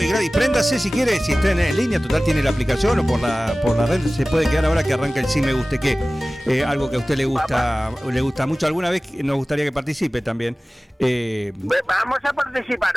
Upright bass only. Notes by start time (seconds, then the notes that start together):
0.04 A#1
0.33 B1
0.52 A#1
1.20 A#1
1.30 C2
1.61 G2
1.90 D#2
2.09 G#1
2.78 G#1
2.88 D#2
3.18 A#1
3.47 F2
3.67 A#1
4.35 B1
4.44 C2
4.74 G2
5.03 C2
5.22 G#1
5.90 G#1
6.00 D#2
6.29 A#1
6.59 D#2
6.78 A#1
7.48 A#1
7.57 C2
7.86 G2
8.15 D#2
8.35 G#1
9.03 G#1
9.14 D#2
9.43 A#1
9.72 D#2
9.92 A#1
10.61 A#1